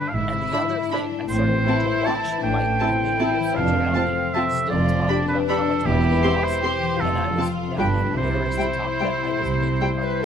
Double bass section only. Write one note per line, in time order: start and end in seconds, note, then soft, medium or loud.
0.14 0.44 G#1 medium
1.29 1.60 A1 medium
2.43 2.74 A1 medium
3.57 3.88 F1 medium
4.71 5.02 F1 medium
5.85 6.16 E1 medium
7.00 7.31 F1 medium
7.78 8.11 G1 medium
8.18 8.51 C2 soft
9.41 9.74 C2 soft